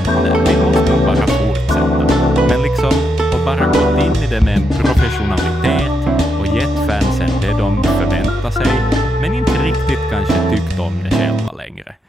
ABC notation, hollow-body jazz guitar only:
X:1
M:4/4
L:1/8
Q:"Swing" 1/4=146
K:Dmix
V:1 name="Hollow-body jazz guitar"
^c A2 A3 c z | z2 A B2 A2 A- | A2 B z4 z | z3 [D,F,CE] z [D,F,CE] z2 |
z6 [D,F,CE]2 | z2 [G,B,=FA] z3 [G,B,FA] z | z2 [D,F,CE] z3 [D,F,CE] z |]